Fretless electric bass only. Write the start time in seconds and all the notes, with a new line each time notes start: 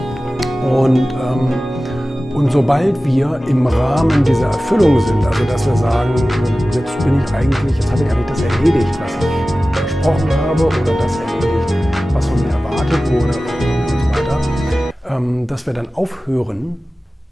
3.97 G#1
4.39 G#1
4.80 F#1
5.07 G#1
5.49 G#1
6.17 G#1
6.58 G#1
7.00 F#1
7.28 G#1
7.70 G#1
8.38 F#1
8.80 F#1
9.20 E1
9.48 F#1
9.90 F#1
10.57 F#1
10.99 F#1
11.40 E1
11.68 F#2
12.10 C#2
12.78 C#2
13.20 C#2
13.61 B1
13.88 C#2
14.31 C#2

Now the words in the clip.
Und, ähm, und sobald wir im Rahmen dieser Erfüllung sind, also dass wir sagen, ähm, jetzt bin ich eigentlich, jetzt habe ich eigentlich das erledigt, was ich versprochen habe oder das erledigt, was von mir erwartet wurde äh, und so weiter, ähm, dass wir dann aufhören,